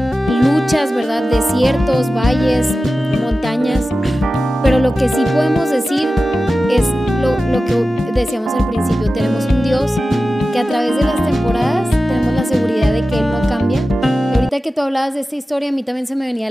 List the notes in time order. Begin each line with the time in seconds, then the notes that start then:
Already playing: C4
0.12 C2 G4, closed hi-hat
0.27 A#3 D4 D#4 G4, high conga
0.42 C3, snare, closed hi-hat
0.72 D4, open hi-hat, high conga, low conga
1.02 D#4, closed hi-hat
1.18 A#3 D4 D#4 A#4
1.32 A#3 D4 D#4 A#4, kick, closed hi-hat, high conga
1.49 G2 F4
1.62 C2 A#3 D4 D#4 F4, snare, closed hi-hat
1.79 kick, high conga
1.93 C3 D#4, closed hi-hat, low conga
2.23 C2 A#3 D#4, kick, closed hi-hat
2.39 A#3 D#4 G4 D5
2.54 C2, closed hi-hat
2.70 A#3, snare, high conga
2.84 C3 D#4, snare, closed hi-hat
3.13 D5, closed hi-hat, high conga, low conga
3.31 kick
3.44 D#3 D4, closed hi-hat
3.60 A#3 D4 D#4 A#4
3.75 kick, snare, closed hi-hat, high conga
3.91 G2 A#3 D4 D#4 F4
4.05 C2, snare, closed hi-hat
4.21 A#3 D4 D#4 G4, kick, high conga
4.34 C3 D#4, open hi-hat, low conga
4.66 C2 A#3 D#4, kick, closed hi-hat
4.96 C2 G4, closed hi-hat
5.12 A#3 D4 D#4 A#4
5.25 C3, snare, closed hi-hat
5.56 D4, open hi-hat, high conga, low conga
5.86 D#4 G4, closed hi-hat
6.02 A#3 D4 D#4 A#4
6.17 A#3 D4 D#4 A#4, kick, closed hi-hat, high conga
6.34 G2 F4
6.47 F2 A#3 D4 D#4 A#4, snare, closed hi-hat
6.64 high conga
6.77 A#1 G#3 C4 C#4 D#4 F4 G#4, kick, closed hi-hat, low conga
7.07 A#1 A#3 G4, closed hi-hat
7.25 G#3 C4 C#4 F4
7.38 A#1 F4, closed hi-hat
7.54 A#3, high conga
7.68 A#2, snare, closed hi-hat
7.98 C#4, closed hi-hat, high conga, low conga
8.15 kick
8.28 D#4, closed hi-hat
8.45 G#3 C4 C#4 F4
8.59 kick, closed hi-hat, high conga
8.75 F2 G#3 C4 C#4 F4
8.89 A#1, snare, closed hi-hat
9.06 G#3 C#4 D#4 C5, kick, high conga
9.18 A#2 C#4 D#4, open hi-hat, low conga
9.38 snare
9.49 A#1 A#3, kick, closed hi-hat
9.79 A#1 G#4, closed hi-hat
9.97 G#3 A#3 C4 C#4 G5, high conga
10.10 A#2, snare, closed hi-hat
10.40 C#4, open hi-hat, high conga, low conga
10.69 D#4, closed hi-hat
10.88 G#3 C4 C#4 F4
11.01 G#3 C4 C#4 F4, kick, closed hi-hat, high conga
11.18 F2 F4
11.29 A#1 G#3 C4 C#4 F4 G#4, snare, closed hi-hat
11.48 kick, high conga
11.62 A#2 D#4, closed hi-hat, low conga
11.92 A#1 A#3 D#4, kick, closed hi-hat
12.09 G#3 C4 C#4 F4
12.22 A#1, closed hi-hat
12.38 A#3, snare, high conga
12.50 G2 D#4, snare, closed hi-hat
12.82 C2 G3 A#3 D#4 D5, kick, closed hi-hat, low conga
13.01 snare
13.11 D#3 D4, closed hi-hat
13.30 G3 A#3 D4 D#4
13.43 kick, closed hi-hat, high conga
13.60 G2 G3 A#3 D4 F4
13.74 C2, snare, closed hi-hat
13.90 G3 A#3 D4 F4, kick, high conga
14.03 C3 C4 D#4, snare, open hi-hat, low conga
14.34 C2 A#3, kick, closed hi-hat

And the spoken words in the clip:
luchas, ¿verdad? Desiertos, valles, montañas. Pero lo que sí podemos decir es lo, lo que decíamos al principio. Tenemos un Dios que a través de las temporadas tenemos la seguridad de que Él no cambia. Y ahorita que tú hablabas de esta historia, a mí también se me venía a